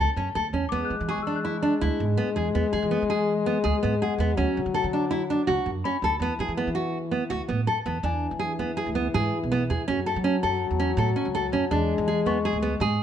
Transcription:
Already playing: A3
0.16 F#2 C#4
0.35 D2 A4
0.53 E2 C#4
0.69 E2 G#3 B3 D6
0.85 F#6
0.90 E3
1.00 E3
1.09 G#4 C#6
1.18 E3
1.22 E6
1.27 D4
1.36 F#6
1.45 E4
1.62 D4
1.81 D2 E4
2.00 G#2
2.17 B3
2.36 E2 G#4
2.55 E2 B3
2.73 E3 G#4
2.83 E3
2.91 B3
3.02 E3
3.10 G#4
3.46 B3
3.64 D2 G#4
3.83 G#2 B3
4.02 G#4 F#5
4.18 E2 B3
4.37 D2 F#3 C#4
4.57 D3
4.66 D3
4.74 A4
4.84 D3
4.93 D4
5.11 E4
5.30 D4
5.47 C#2 F#4
5.66 F#2
5.84 C#4 B5
6.02 D2 A4
6.20 E2 E3 B3
6.39 E3 G#4
6.48 E3
6.57 B3
6.67 E3
6.75 F#4
7.11 B3
7.30 D2 F#4
7.48 A2 B3
7.67 A4
7.86 E2 B3
8.03 E2 E3 D4 G#5
8.31 E3
8.39 G#4
8.59 E2 B3
8.77 G#4
8.86 D2
8.95 B3
9.14 G#2 G#4
9.43 B1
9.52 B3
9.70 E2 G#4
9.88 F#2 F#3 C#4
10.06 A4
10.16 F#3
10.24 C#4
10.43 F#2 A4
10.71 E2
10.80 C#4
10.97 A2 A4
11.16 C#4
11.25 C#2
11.35 A4
11.52 F#2 C#4
11.71 E2 G#3 D4
11.98 E3
12.08 G#4
12.26 E2 B3 C#6
12.45 G#4
12.53 D2
12.62 B3
12.80 G#2 G#4

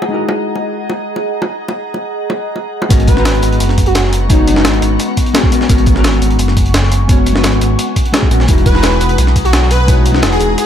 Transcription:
Already playing: F#4 G#4 D#5 F#5 A#5
0.02 high bongo
0.08 G#3 D#4 E4
0.13 F#4 A#4
0.29 high bongo
0.56 high bongo
0.90 high bongo
1.16 high bongo
1.42 high bongo
1.68 high bongo
1.94 high bongo
2.30 high bongo
2.56 high bongo
2.82 high bongo
2.89 G#1 G#3 B3 C#4 F#4 A#4 F#5 A#5 C#6, kick, closed hi-hat
3.00 closed hi-hat
3.07 B4, kick, closed hi-hat
3.14 G#3 B3 C#4, snare
3.18 F#4 A#5
3.25 snare, closed hi-hat
3.34 closed hi-hat
3.42 G#1, closed hi-hat
3.52 closed hi-hat
3.60 F#1, closed hi-hat
3.69 snare
3.78 kick, closed hi-hat
3.86 F#4, closed hi-hat
3.95 F#4, snare, closed hi-hat
4.04 snare
4.13 closed hi-hat
4.29 G#3 B3 C#4 D#4 F#4 C#5, kick, closed hi-hat
4.47 D#4, closed hi-hat
4.54 G#3 B3 C#4, snare
4.58 F#4 B4
4.65 G#1, snare, closed hi-hat
4.73 closed hi-hat
4.82 G#1, closed hi-hat
4.99 closed hi-hat
5.17 kick, closed hi-hat
5.26 closed hi-hat
5.33 G#3 B3 C#4 F#4 G#4, snare, closed hi-hat
5.43 kick, snare
5.51 G#3 B3 C#4 F#4 A#4, closed hi-hat
5.61 snare
5.68 G#1 G#3 B3 C#4 F#4 A#4 G#5, kick, closed hi-hat
5.78 closed hi-hat
5.86 kick, closed hi-hat
5.93 G#3 B3 C#4, snare
5.97 F#4 A#4
6.04 snare, closed hi-hat
6.13 closed hi-hat
6.22 G#1, closed hi-hat
6.30 closed hi-hat
6.39 F#1, closed hi-hat
6.48 snare
6.57 kick, closed hi-hat
6.65 closed hi-hat
6.74 snare, closed hi-hat
6.83 snare
6.92 closed hi-hat
7.08 G#3 B3 C#4 F#4 C#5, kick, closed hi-hat
7.26 closed hi-hat
7.33 G#3 B3 C#4, snare
7.37 F#4 B4
7.43 G#1, snare, closed hi-hat
7.52 closed hi-hat
7.61 G#1, closed hi-hat
7.79 closed hi-hat
7.96 kick, closed hi-hat
8.05 closed hi-hat
8.12 G#3 B3 C#4 F#4 G#4, snare, closed hi-hat
8.22 kick, snare
8.30 A#1 G#3 B3 C#4 F#4 A#4, closed hi-hat
8.40 snare
8.47 E1 G#3 D#4 E4 F#4 A#4 A#5 D#6, kick, closed hi-hat
8.58 closed hi-hat
8.66 B4, kick, closed hi-hat
8.72 G#3 D#4 E4, snare
8.76 F#4 A#5
8.83 snare, closed hi-hat
8.91 closed hi-hat
9.01 E1, closed hi-hat
9.09 closed hi-hat
9.18 B1, closed hi-hat
9.27 snare
9.36 kick, closed hi-hat
9.45 F#4, closed hi-hat
9.53 F#4, snare, closed hi-hat
9.62 snare
9.71 B4, closed hi-hat
9.87 G#3 D#4 E4 F#4 C#5, kick, closed hi-hat
10.06 closed hi-hat
10.12 G#3 D#4 E4, snare
10.16 F#4 B4
10.22 E1, snare, closed hi-hat
10.32 G#4, closed hi-hat
10.39 E1 G#4, closed hi-hat
10.58 G#4, closed hi-hat

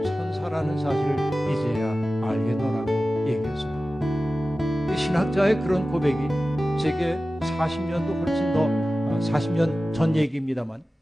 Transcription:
0.04 G2 F#4
0.33 G3
0.61 D3
0.90 G4
1.17 D3 G4
1.32 B4
1.46 G3
1.74 A2 A4
2.03 E4
2.30 C#4
2.59 G4
2.86 C#4 A4
3.16 E4
3.44 D2 F#4
3.74 D3
4.01 D3 E4
4.59 D3 E4
4.88 F#4
5.16 D2 B3
5.46 B3
5.72 D3
6.02 G4
6.29 D3 B4
6.58 G4
6.85 E2 F#4
7.41 E3 E4
7.97 E3 D4
8.27 C#4
8.54 A2 A3
8.83 A3
9.10 E3
9.39 A3
9.68 E3
9.98 A3

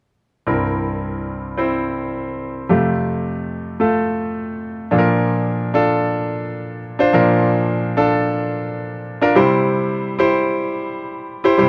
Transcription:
0.47 C2 G2 C4 E4 A#4
1.57 C4 E4 C5
2.69 F2 C3 A3 F4 G4
3.80 A3 F4 A4
4.91 A#2 F3 D4 F4 A4
4.98 A#4
5.74 D4 F4 A4
6.99 D4 F4 C5
7.13 A#2 F3 D4 F4 A#4
7.97 D4 F4 A4
9.21 D4 F4 A#4
9.35 C3 G3 E4 G4 C5
10.19 E4 G4 C5
11.44 E4 G4 C5
11.58 C3 G3 E4 G4 C5

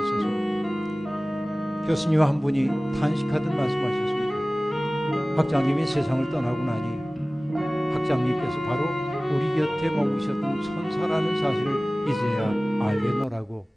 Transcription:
Already playing: A#1 A#2 G#3 C#4 F4 G#4 A#4
0.16 G#3 D#4
0.22 G#1 F#3 F#4 A#4
0.28 B4
0.64 F4
1.06 D#4
1.46 D#4
2.27 C2
2.61 C#3 G#3
2.66 C#2 B3 D#4 F4
2.70 A#4 F5
3.50 F#4
3.90 A#1
4.31 G#4
4.72 D2 A#4
5.05 C#3 D#4
5.11 D#2 F#3 G#4 F5
5.17 C#5
5.53 F#4
5.93 F4
6.35 F4
7.16 D2
7.50 D#3 D#4
7.55 D#2 F#3 F#4 F5
7.61 C#5
8.39 F4
8.79 C#2
9.13 G#4
9.20 F#4
9.60 G1 A#4
9.95 G#3 D#4
10.00 G#1 F#3 G#4
10.06 B4
10.42 F4
10.84 F#4
11.66 G#4
12.06 C2 B4
12.40 C#3 G#3 A4
12.45 C#2 B3 D#4 A#4
12.50 F4 A#4
12.89 G#4

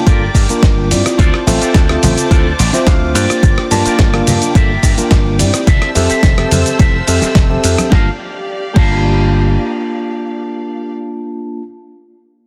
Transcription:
Already playing: A#3 G5 D6
0.06 G1 A#3 D4 F4 G4 A4 A#4 D5, kick, closed hi-hat, cabasa
0.35 G2, kick, open hi-hat, ride, cabasa
0.49 A#3 D4 F4 A#4, muted slap bass stroke, closed hi-hat, muted conga, cabasa
0.63 G1, kick, snare, closed hi-hat, cabasa
0.91 G2 C4 E4 F4 D5, open hi-hat, ride, cabasa
1.05 muted clean electric guitar stroke, cross-stick, closed hi-hat, cabasa
1.18 D2 F4 A4 C5 D5 A5 D6, kick, closed hi-hat, cabasa
1.34 cross-stick
1.47 A1 C4 F4 A4 E5, open hi-hat, ride, high conga, cabasa
1.61 F4 A4 C5 D5, closed hi-hat, cabasa
1.74 D2, kick, snare, closed hi-hat, cabasa
1.89 C4 F4 A4 E5, cross-stick, closed hi-hat
2.03 A1, open hi-hat, ride, muted conga, high conga, low conga, cabasa
2.18 closed hi-hat, cabasa
2.30 D2 F4 A4 C5 D5, kick, closed hi-hat, cabasa
2.59 A1 D5, open hi-hat, ride, cabasa
2.73 C4 F4 C5 E5, snare, closed hi-hat, muted conga, cabasa
2.87 D2 F5, kick, snare, closed hi-hat, cabasa
3.14 G2 A#3 D4 F4 G4 A#4 C5 D5 G5, open hi-hat, ride, cabasa
3.30 cross-stick, closed hi-hat, cabasa
3.43 G1, kick, closed hi-hat, cabasa
3.58 cross-stick
3.71 G2 A#3 D4 F4 A5, open hi-hat, ride, high conga, cabasa
3.85 F4 G4 A#4 D5, muted slap bass stroke, closed hi-hat, cabasa
3.99 G1, kick, snare, closed hi-hat, cabasa
4.13 A#3 D4 F4 A5, cross-stick, closed hi-hat
4.27 G2, open hi-hat, ride, high conga, low conga, cabasa
4.42 closed hi-hat, cabasa
4.55 G1 F4 G4 A4 A#4 E5, kick, closed hi-hat, cabasa
4.83 G2, kick, open hi-hat, ride, cabasa
4.97 A#3 D4 F4 A#4, muted slap bass stroke, closed hi-hat, muted conga, cabasa
5.11 G1, kick, snare, closed hi-hat, cabasa
5.39 G2 C4 E4 G4 D5, open hi-hat, ride, cabasa
5.53 muted clean electric guitar stroke, cross-stick, closed hi-hat, cabasa
5.67 F1 F4 A4 C5 E5 A5 E6, kick, closed hi-hat, cabasa
5.82 cross-stick, closed hi-hat
5.95 F2 C4 G4 A4 E5, open hi-hat, ride, high conga, cabasa
6.09 F4 A4 C5 E5, muted slap bass stroke, closed hi-hat, cabasa
6.23 F1, kick, snare, closed hi-hat, cabasa
6.38 C4 G4 A4 E5, cross-stick, closed hi-hat
6.51 F2, open hi-hat, ride, muted conga, high conga, low conga, cabasa
6.66 closed hi-hat, cabasa
6.78 F1 F4 A4 C5 E5, kick, closed hi-hat, cabasa
7.07 F2 C4 G4 A4 E5, open hi-hat, ride, cabasa
7.22 muted slap bass stroke, snare, closed hi-hat, muted conga, cabasa
7.35 F1, kick, snare, closed hi-hat, cabasa
7.49 C4 G4 A4 E5, high conga
7.64 F2, open hi-hat, ride, cabasa
7.77 muted clean electric guitar stroke, cross-stick, closed hi-hat, high conga, cabasa
7.89 G1 A#3 D4 F4 G4 A#4 D5 F5 A5, kick, snare
7.95 F5
8.73 G1 A#3 D4 F4 G4 A#4, kick, crash
8.77 F5 A5

